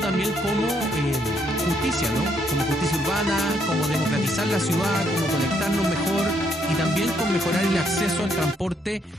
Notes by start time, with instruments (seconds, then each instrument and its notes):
0.01 string section D2 D3 E4 F4, synth pluck D4, grand piano F5, supersaw synth F5, shaker
0.13 synth pluck A3, grand piano A4, supersaw synth A4
0.25 synth pluck F4, grand piano A4, supersaw synth A4, shaker
0.36 synth pluck E4, supersaw synth F5, grand piano F5, shaker
0.47 synth pluck F4, grand piano A4, supersaw synth A4, shaker
0.58 synth pluck E4, grand piano A4, supersaw synth A4
0.69 synth pluck D4, grand piano G5, supersaw synth G5, shaker
0.81 synth pluck A3, grand piano A4, supersaw synth A4, shaker
0.92 synth pluck F4, grand piano A4, supersaw synth A4, shaker
1.03 synth pluck E4
1.14 synth pluck F4, grand piano A4, supersaw synth A4, shaker
1.25 synth pluck E4, grand piano A4, supersaw synth A4, shaker
1.36 synth pluck D4, supersaw synth G5, grand piano G5, shaker
1.48 synth pluck A3, supersaw synth A4, grand piano A4
1.58 synth pluck F4, grand piano E5, supersaw synth E5, shaker
1.69 synth pluck E4, grand piano A4, supersaw synth A4, shaker
1.81 synth pluck F4, supersaw synth A4, grand piano A4, shaker
1.93 synth pluck E4, grand piano F5, supersaw synth F5
2.04 synth pluck D4, grand piano A4, supersaw synth A4, shaker
2.15 synth pluck A3, grand piano A4, supersaw synth A4, shaker
2.26 synth pluck F4, grand piano F5, supersaw synth F5, shaker
2.37 synth pluck E4, grand piano A4, supersaw synth A4
2.48 synth pluck F4, grand piano A4, supersaw synth A4, shaker
2.59 synth pluck E4, grand piano G5, supersaw synth G5, shaker
2.70 synth pluck D4, grand piano A4, supersaw synth A4, shaker
2.82 synth pluck A3, grand piano A4, supersaw synth A4
2.93 synth pluck F4, grand piano A5, supersaw synth A5, shaker
3.04 synth pluck E4, grand piano A4, supersaw synth A4, shaker
3.15 synth pluck F4, grand piano A4, supersaw synth A4, shaker
3.27 synth pluck E4, supersaw synth B5, grand piano B5
3.38 synth pluck D4, grand piano A4, supersaw synth A4, shaker
3.49 synth pluck A3, grand piano A4, supersaw synth A4, shaker
3.60 string section A2 E3 C4 G4, synth pluck E4, grand piano E5, supersaw synth E5, shaker
3.72 synth pluck C4, supersaw synth A4, grand piano A4
3.83 synth pluck E4, grand piano A4, supersaw synth A4, shaker
3.94 synth pluck C4, grand piano E5, supersaw synth E5, shaker
4.05 synth pluck A3, supersaw synth A4, grand piano A4, shaker
4.16 synth pluck G3, grand piano A4, supersaw synth A4
4.27 synth pluck E4, grand piano E5, supersaw synth E5, shaker
4.38 synth pluck C4, grand piano A4, supersaw synth A4, shaker
4.50 synth pluck E4, grand piano A4, supersaw synth A4, shaker
4.61 synth pluck C4
4.71 synth pluck A3, grand piano A4, supersaw synth A4, shaker
4.83 synth pluck G3, grand piano A4, supersaw synth A4, shaker
4.95 synth pluck E4, grand piano F5, supersaw synth F5, shaker
5.06 synth pluck C4, supersaw synth A4, grand piano A4
5.17 synth pluck E4, supersaw synth D5, grand piano D5, shaker
5.28 synth pluck C4, grand piano E4, supersaw synth E4, shaker
5.39 string section E2 D4, synth pluck B3, supersaw synth E4, grand piano E4, shaker
5.51 synth pluck G3, supersaw synth E5, grand piano E5
5.62 supersaw synth E4, synth pluck E4, grand piano E4, shaker
5.73 synth pluck D4, grand piano E4, supersaw synth E4, shaker
5.84 synth pluck E4, supersaw synth E5, grand piano E5, shaker
5.95 synth pluck D4, supersaw synth E4, grand piano E4
6.06 synth pluck B3, supersaw synth E4, grand piano E4, shaker
6.18 synth pluck G3, supersaw synth E5, grand piano E5, shaker
6.29 supersaw synth E4, grand piano E4, synth pluck E4, shaker
6.40 synth pluck D4, supersaw synth E4, grand piano E4
6.51 synth pluck E4, supersaw synth E5, grand piano E5, shaker
6.62 synth pluck D4, grand piano E4, supersaw synth E4, shaker
6.74 synth pluck B3, supersaw synth E4, grand piano E4, shaker
6.85 synth pluck G3, supersaw synth E5, grand piano E5
6.96 supersaw synth E4, grand piano E4, synth pluck E4, shaker
7.07 synth pluck D4, grand piano E4, supersaw synth E4, shaker
7.18 string section F2 F3 C4, synth pluck G4, grand piano F5, supersaw synth F5, shaker
7.30 grand piano F4, synth pluck F4, supersaw synth F4
7.41 synth pluck C4, supersaw synth F4, grand piano F4, shaker
7.52 synth pluck G3, supersaw synth F5, grand piano F5, shaker
7.63 grand piano F4, supersaw synth F4, synth pluck G4, shaker
7.75 synth pluck F4, grand piano F4, supersaw synth F4
7.86 synth pluck G4, grand piano G5, supersaw synth G5, shaker
7.97 synth pluck F4, supersaw synth F4, grand piano F4, shaker
8.08 synth pluck C4, supersaw synth F4, grand piano F4, shaker
8.19 synth pluck G3
8.31 grand piano F4, supersaw synth F4, synth pluck G4, shaker
8.41 grand piano F4, supersaw synth F4, synth pluck F4, shaker
8.53 synth pluck G4, grand piano G5, supersaw synth G5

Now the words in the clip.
también como eh, justicia, ¿no? Como justicia urbana, como democratizar la ciudad, como conectarnos mejor y también con mejorar el acceso al transporte